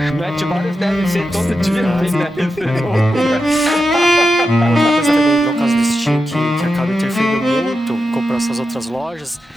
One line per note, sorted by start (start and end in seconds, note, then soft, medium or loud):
0.00 0.24 D3 medium
0.25 0.50 D#3 medium
0.51 0.77 F3 medium
0.77 1.03 G3 medium
1.04 1.18 F3 medium
1.19 1.32 D#3 medium
1.32 1.59 F2 medium
1.60 1.86 G3 medium
1.87 2.13 F3 medium
2.13 2.21 D#3 medium
2.39 2.47 F3 medium
2.64 2.89 C3 medium
2.90 3.16 A2 medium
3.15 3.41 C4 medium
3.42 3.68 D4 medium
3.68 3.94 D#4 medium
3.93 4.49 F4 loud
4.49 4.77 A#2 loud
4.76 5.04 D#4 loud
5.04 5.55 D4 loud
5.56 6.06 A#3 loud
6.06 6.14 D3 medium
6.32 6.59 D#3 medium
6.60 6.87 F3 medium
6.87 7.15 G3 medium
7.15 7.43 A3 medium
7.43 7.64 C4 medium
7.65 7.73 C4 medium
7.73 8.91 A#3 medium